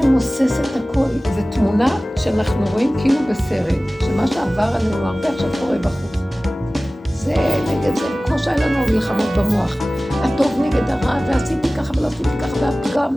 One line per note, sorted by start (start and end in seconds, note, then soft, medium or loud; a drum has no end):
0.02 0.26 C2 loud
0.02 0.44 A#3 medium
0.02 0.44 D#4 medium
0.02 0.44 G4 medium
0.02 1.22 A#4 medium
0.02 0.44 C5 medium
0.02 closed hi-hat medium
0.20 snare soft
0.33 closed hi-hat medium
0.49 0.60 C2 medium
0.49 1.25 A#3 medium
0.49 1.23 D#4 medium
0.49 1.25 G4 medium
0.49 1.25 C5 medium
0.64 snare loud
0.64 closed hi-hat medium
0.94 1.17 A#1 medium
0.94 kick medium
0.94 open hi-hat medium
1.25 1.47 F1 medium
1.25 1.52 G3 medium
1.25 1.52 D#4 medium
1.25 1.52 F4 medium
1.25 1.53 A4 loud
1.25 kick medium
1.25 closed hi-hat medium
1.55 1.78 F2 medium
1.55 2.37 G3 medium
1.55 2.37 D#4 medium
1.55 2.37 F4 medium
1.55 1.87 A4 medium
1.55 kick medium
1.55 closed hi-hat medium
1.86 1.98 F2 loud
1.86 2.02 G4 medium
1.86 2.02 B4 medium
1.86 snare loud
1.86 closed hi-hat medium
2.03 2.16 A4 soft
2.03 2.16 C5 medium
2.17 2.29 F1 medium
2.17 2.32 C5 medium
2.17 2.32 D#5 medium
2.17 kick medium
2.17 open hi-hat medium
2.33 2.44 F1 medium
2.33 2.47 A4 medium
2.33 2.62 C5 medium
2.47 2.70 G1 loud
2.47 2.88 G3 medium
2.47 2.89 B3 medium
2.47 2.89 F#4 medium
2.47 2.89 A4 medium
2.47 kick loud
2.47 closed hi-hat medium
2.65 snare soft
2.78 snare soft
2.78 closed hi-hat medium
2.94 3.05 G1 medium
2.94 3.88 G3 medium
2.94 3.88 B3 medium
2.94 3.88 F#4 medium
2.94 3.88 A4 medium
3.09 3.65 F#4 medium
3.09 snare loud
3.09 closed hi-hat medium
3.39 3.62 F#1 medium
3.39 kick medium
3.39 open hi-hat medium
3.64 3.73 B4 medium
3.70 3.93 G1 medium
3.70 4.27 A4 loud
3.70 kick medium
3.70 closed hi-hat medium
3.87 snare soft
4.00 4.23 G1 medium
4.00 4.82 G3 medium
4.00 4.82 B3 medium
4.00 4.82 F#4 medium
4.00 4.82 A4 medium
4.00 kick medium
4.00 closed hi-hat medium
4.25 4.35 A#4 medium
4.31 4.65 B4 medium
4.31 snare loud
4.31 closed hi-hat medium
4.47 4.58 B1 medium
4.61 4.74 F#1 medium
4.61 6.76 A#4 loud
4.61 open hi-hat medium
4.78 4.92 E1 medium
4.78 snare soft
4.92 5.15 F#1 loud
4.92 5.33 F#3 medium
4.92 5.33 C#4 medium
4.92 5.33 E4 medium
4.92 5.34 A#4 medium
4.92 closed hi-hat medium
5.23 snare soft
5.23 closed hi-hat medium
5.39 5.49 F#1 medium
5.39 6.32 F#3 medium
5.39 6.33 C#4 medium
5.39 6.33 E4 medium
5.39 6.33 A#4 medium
5.53 snare loud
5.53 closed hi-hat medium
5.83 6.06 F#1 medium
5.83 kick medium
5.83 open hi-hat medium
6.14 6.26 F#2 loud
6.14 kick medium
6.14 closed hi-hat medium
6.30 6.41 A#1 medium
6.30 snare soft
6.44 7.26 F#3 medium
6.44 7.26 C#4 medium
6.44 7.26 E4 medium
6.44 7.26 A#4 medium
6.44 kick medium
6.44 closed hi-hat medium
6.60 6.71 A#1 medium
6.75 6.87 C#2 medium
6.75 snare loud
6.75 closed hi-hat medium
7.05 7.17 E1 medium
7.05 kick medium
7.05 open hi-hat medium
7.21 7.32 F#1 medium
7.36 7.59 G1 loud
7.36 7.63 F#3 medium
7.36 7.63 B3 medium
7.36 7.61 B3 loud
7.36 7.60 D4 loud
7.36 7.63 E4 medium
7.36 7.61 F#4 loud
7.36 7.69 F#4 medium
7.36 7.64 A4 medium
7.36 kick loud
7.36 crash medium
7.52 snare soft
7.52 closed hi-hat soft
7.66 7.89 G1 medium
7.66 8.75 G3 medium
7.66 8.75 B3 medium
7.66 8.75 E4 medium
7.66 7.74 G4 medium
7.66 8.00 G4 medium
7.66 snare soft
7.66 closed hi-hat medium
7.66 tambourine medium
7.73 8.78 A4 medium
7.83 7.94 E4 medium
7.83 7.94 F#4 medium
7.83 7.94 A4 medium
7.83 closed hi-hat medium
7.95 8.22 D4 medium
7.95 8.22 E4 loud
7.95 8.22 G4 loud
7.95 8.31 B4 loud
7.95 snare loud
7.95 tambourine medium
8.26 8.50 A1 medium
8.26 8.59 D5 loud
8.26 kick medium
8.26 closed hi-hat medium
8.26 tambourine soft
8.44 closed hi-hat soft
8.57 8.88 B1 medium
8.57 8.71 E4 medium
8.57 8.71 F#4 medium
8.57 8.71 A4 loud
8.57 8.92 C#5 loud
8.57 kick medium
8.57 closed hi-hat loud
8.57 tambourine soft
8.73 8.86 E4 medium
8.73 8.86 F#4 medium
8.73 8.86 B4 medium
8.73 closed hi-hat soft
8.88 9.11 A1 medium
8.88 9.51 B4 loud
8.88 kick medium
8.88 closed hi-hat medium
8.88 tambourine medium
9.05 9.17 D4 medium
9.05 9.17 E4 medium
9.05 9.17 G4 loud
9.05 closed hi-hat medium
9.19 9.44 B3 medium
9.19 9.44 D4 medium
9.19 9.44 F#4 loud
9.19 snare loud
9.19 tambourine medium
9.35 9.46 B1 medium
9.35 kick medium
9.49 9.66 A1 medium
9.49 10.14 A4 medium
9.49 open hi-hat medium
9.49 tambourine soft
9.66 9.79 B1 medium
9.66 snare soft
9.66 closed hi-hat soft
9.79 10.02 C#2 loud
9.79 10.07 G3 medium
9.79 10.07 C#4 medium
9.79 10.07 E4 medium
9.79 10.08 B4 medium
9.79 closed hi-hat loud
9.79 tambourine soft
9.97 snare soft
9.97 closed hi-hat soft
10.09 10.33 C#2 medium
10.09 11.01 G3 medium
10.09 11.02 C#4 medium
10.09 10.24 C#4 medium
10.09 10.18 D4 soft
10.09 10.24 E4 medium
10.09 10.24 G4 medium
10.09 10.72 G4 medium
10.09 11.02 B4 medium
10.09 snare soft
10.09 closed hi-hat medium
10.09 tambourine soft
10.17 11.00 E4 medium
10.27 10.39 B3 medium
10.27 10.38 C#4 medium
10.27 10.38 E4 medium
10.27 closed hi-hat medium
10.40 snare loud
10.40 tambourine medium
10.58 10.69 B3 medium
10.58 10.69 D4 medium
10.58 10.69 F#4 medium
10.58 closed hi-hat soft
10.71 10.94 B1 medium
10.71 10.85 C#4 medium
10.71 10.85 E4 medium
10.71 11.90 F#4 medium
10.71 10.85 G4 medium
10.71 kick medium
10.71 closed hi-hat medium
10.89 closed hi-hat medium
11.01 11.25 F#1 medium
11.01 12.10 F#3 medium
11.01 12.10 D4 medium
11.01 12.10 E4 medium
11.01 12.11 A#4 medium
11.01 kick medium
11.01 closed hi-hat medium
11.01 tambourine soft
11.18 11.30 D4 medium
11.18 11.30 F#4 medium
11.18 11.30 A4 medium
11.18 closed hi-hat soft
11.32 11.55 A#1 medium
11.32 11.43 D4 medium
11.32 11.42 E4 medium
11.32 11.43 A#4 medium
11.32 kick medium
11.32 closed hi-hat medium
11.32 tambourine soft
11.50 closed hi-hat medium
11.63 11.86 C#2 medium
11.63 snare loud
11.63 tambourine medium
11.94 12.16 A#1 medium
11.94 kick medium
11.94 open hi-hat medium
11.94 tambourine soft
12.11 snare soft
12.11 closed hi-hat soft
12.24 12.47 B1 loud
12.24 12.51 D3 medium
12.24 12.51 B3 medium
12.24 12.52 C#4 medium
12.24 12.58 F#4 medium
12.24 12.52 A4 medium
12.24 kick loud
12.24 closed hi-hat medium
12.24 tambourine soft
12.41 snare soft
12.41 closed hi-hat soft
12.54 12.77 B1 medium
12.54 12.96 A3 medium
12.54 12.96 B3 medium
12.54 12.96 D4 medium
12.54 12.88 G4 medium
12.54 12.96 A4 medium
12.54 snare soft
12.54 closed hi-hat medium
12.54 tambourine soft
12.71 closed hi-hat medium
12.84 12.96 B4 medium
12.84 snare loud
12.84 tambourine medium